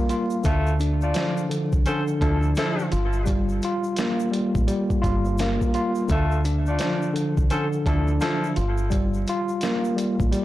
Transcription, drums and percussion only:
0.09 closed hi-hat, shaker
0.30 shaker
0.44 kick, closed hi-hat, shaker
0.67 shaker
0.80 closed hi-hat, shaker
1.01 shaker
1.14 snare, closed hi-hat, shaker
1.37 shaker
1.51 closed hi-hat, shaker
1.73 kick, shaker
1.86 closed hi-hat, shaker
2.08 shaker
2.21 kick, closed hi-hat
2.43 shaker
2.55 snare, closed hi-hat, shaker
2.79 shaker
2.92 closed hi-hat, shaker
3.13 shaker
3.26 kick, closed hi-hat, shaker
3.49 shaker
3.62 closed hi-hat, shaker
3.84 shaker
3.96 snare, closed hi-hat, shaker
4.20 shaker
4.33 closed hi-hat
4.55 kick, shaker
4.68 closed hi-hat, shaker
4.90 kick, shaker
5.03 kick, closed hi-hat, shaker
5.25 shaker
5.38 snare, closed hi-hat, shaker
5.61 kick, shaker
5.74 closed hi-hat, shaker
5.95 shaker
6.08 kick, closed hi-hat, shaker
6.31 shaker
6.45 closed hi-hat, shaker
6.66 shaker
6.79 snare, closed hi-hat, shaker
7.02 shaker
7.16 closed hi-hat, shaker
7.37 kick, shaker
7.50 closed hi-hat, shaker
7.73 shaker
7.86 kick, closed hi-hat
8.07 shaker
8.20 snare, closed hi-hat, shaker
8.44 shaker
8.56 closed hi-hat, shaker
8.77 shaker
8.91 kick, closed hi-hat, shaker
9.14 shaker
9.27 closed hi-hat, shaker
9.48 shaker
9.61 snare, closed hi-hat, shaker
9.84 shaker
9.98 closed hi-hat, shaker
10.20 kick, shaker
10.33 closed hi-hat, shaker

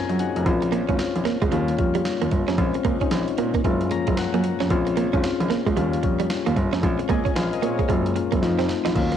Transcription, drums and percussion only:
0.09 closed hi-hat
0.19 closed hi-hat
0.36 closed hi-hat
0.46 kick, closed hi-hat
0.62 closed hi-hat
0.73 closed hi-hat
0.89 kick, closed hi-hat
0.99 snare, closed hi-hat
1.16 closed hi-hat
1.25 snare, closed hi-hat
1.42 kick, closed hi-hat
1.52 closed hi-hat
1.68 closed hi-hat
1.78 kick, closed hi-hat
1.95 closed hi-hat
2.05 snare, closed hi-hat
2.22 closed hi-hat
2.31 kick, closed hi-hat
2.48 snare, closed hi-hat
2.58 kick, closed hi-hat
2.74 closed hi-hat
2.85 kick, closed hi-hat
3.01 kick, closed hi-hat
3.11 snare, closed hi-hat
3.28 closed hi-hat
3.38 closed hi-hat
3.54 kick, closed hi-hat
3.65 kick, closed hi-hat
3.81 closed hi-hat
3.91 closed hi-hat
4.07 kick, closed hi-hat
4.17 snare, closed hi-hat
4.34 closed hi-hat
4.44 closed hi-hat
4.60 snare, closed hi-hat
4.70 kick, closed hi-hat
4.87 closed hi-hat
4.97 closed hi-hat
5.13 kick, closed hi-hat
5.23 snare, closed hi-hat
5.40 closed hi-hat
5.50 snare, closed hi-hat
5.67 kick, closed hi-hat
5.77 closed hi-hat
5.93 closed hi-hat
6.03 kick, closed hi-hat
6.20 closed hi-hat
6.30 snare, closed hi-hat
6.47 closed hi-hat
6.56 kick, closed hi-hat
6.73 snare, closed hi-hat
6.83 kick, closed hi-hat
6.99 closed hi-hat
7.10 kick, closed hi-hat
7.26 kick, closed hi-hat
7.36 snare, closed hi-hat
7.53 closed hi-hat
7.63 closed hi-hat
7.79 kick, closed hi-hat
7.89 kick, closed hi-hat
8.06 closed hi-hat
8.16 closed hi-hat
8.32 kick, closed hi-hat
8.43 snare, closed hi-hat
8.59 snare, closed hi-hat
8.69 snare, closed hi-hat
8.85 snare, closed hi-hat
8.95 kick, closed hi-hat, crash
9.12 closed hi-hat

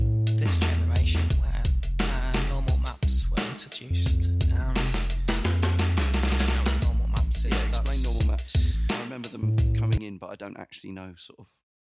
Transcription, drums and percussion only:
0.27 closed hi-hat
0.46 snare
0.61 snare, closed hi-hat
0.96 kick, closed hi-hat
1.15 snare
1.30 kick, closed hi-hat
1.65 kick, closed hi-hat
1.83 closed hi-hat
1.99 snare, closed hi-hat
2.34 snare, closed hi-hat
2.68 kick, closed hi-hat
2.86 closed hi-hat
3.03 kick, closed hi-hat
3.37 snare, closed hi-hat
3.72 closed hi-hat
4.06 kick, closed hi-hat
4.41 kick, closed hi-hat
4.75 snare, open hi-hat
4.94 snare
5.10 closed hi-hat
5.28 snare, closed hi-hat
5.44 snare, closed hi-hat
5.63 snare, closed hi-hat
5.79 snare, closed hi-hat
5.97 snare, closed hi-hat
6.14 snare, closed hi-hat
6.23 snare, closed hi-hat
6.32 snare, closed hi-hat
6.40 snare, closed hi-hat
6.48 snare, closed hi-hat
6.66 snare, closed hi-hat
6.82 kick, closed hi-hat
7.17 kick, closed hi-hat
7.35 closed hi-hat
7.51 snare, closed hi-hat
7.86 closed hi-hat
8.04 closed hi-hat
8.20 kick, closed hi-hat
8.38 closed hi-hat
8.55 kick, closed hi-hat
8.89 snare, closed hi-hat
9.24 closed hi-hat
9.58 kick, closed hi-hat
9.93 kick, closed hi-hat

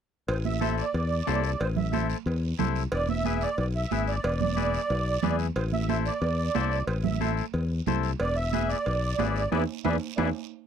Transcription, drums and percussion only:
0.28 cowbell, long guiro
0.45 high conga
0.61 high conga, short guiro
0.78 short guiro
0.94 cowbell, long guiro
1.27 high conga, low timbale, short guiro
1.44 short guiro
1.60 cowbell, long guiro
1.76 low conga
1.93 high conga, short guiro
2.10 short guiro
2.26 cowbell, long guiro
2.59 high conga, low conga, short guiro
2.75 short guiro
2.92 cowbell, long guiro
3.08 high conga
3.25 high conga, short guiro
3.41 short guiro
3.58 cowbell, long guiro
3.91 high conga, short guiro
4.07 short guiro
4.24 cowbell, long guiro
4.41 high conga, low conga
4.57 high conga, short guiro
4.74 short guiro
4.90 cowbell, long guiro
5.23 high conga, low conga, short guiro
5.39 short guiro
5.56 cowbell, long guiro
5.73 high conga
5.89 high conga, short guiro
6.06 short guiro
6.22 cowbell, long guiro
6.55 high conga, low timbale, short guiro
6.71 short guiro
6.87 cowbell, long guiro
7.04 high conga, low conga
7.21 high conga, short guiro
7.37 short guiro
7.53 cowbell, long guiro
7.86 high conga, low conga, short guiro
8.03 short guiro
8.20 cowbell, long guiro
8.53 high conga, short guiro
8.70 short guiro
8.86 cowbell, long guiro
9.19 high conga, low timbale, short guiro
9.36 short guiro
9.52 high conga, high timbale, long guiro
9.85 high conga, high timbale, long guiro
10.18 high conga, high timbale

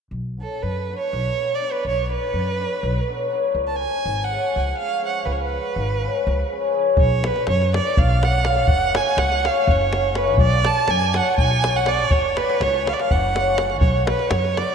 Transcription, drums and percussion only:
6.97 davul low
7.24 davul high
7.36 davul high
7.47 davul high
7.62 davul high
7.74 davul high
7.97 davul low
8.10 davul high
8.23 davul high
8.45 davul high
8.55 davul high
8.67 davul low
8.95 davul high
9.06 davul high
9.18 davul high
9.32 davul high
9.45 davul high
9.68 davul low
9.81 davul high
9.93 davul high
10.15 davul high
10.28 davul high
10.38 davul low
10.65 davul high
10.76 davul high
10.88 davul high
11.01 davul high
11.14 davul high
11.38 davul low
11.51 davul high
11.64 davul high
11.86 davul high
11.99 davul high
12.11 davul low
12.24 davul high
12.37 davul high
12.50 davul high
12.61 davul high
12.74 davul high
12.87 davul high
13.00 davul high
13.11 davul low
13.36 davul high
13.58 davul high
13.70 davul high
13.81 davul low
14.07 davul high
14.19 davul high
14.31 davul high
14.44 davul high
14.57 davul high

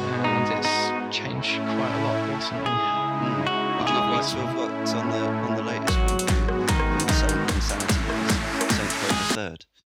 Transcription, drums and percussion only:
5.88 kick, cross-stick, snare, closed hi-hat
6.08 closed hi-hat
6.19 closed hi-hat
6.28 kick, snare, closed hi-hat
6.48 cross-stick
6.69 kick, snare, closed hi-hat
6.80 cross-stick
7.00 closed hi-hat
7.09 kick, snare, closed hi-hat
7.29 closed hi-hat
7.49 kick, cross-stick, snare, closed hi-hat
7.69 closed hi-hat
7.80 closed hi-hat
7.89 kick, snare, closed hi-hat
8.10 cross-stick
8.30 kick, snare, closed hi-hat
8.61 cross-stick, closed hi-hat
8.70 kick, snare, closed hi-hat
8.90 closed hi-hat
9.10 kick, snare, closed hi-hat
9.30 snare, closed hi-hat

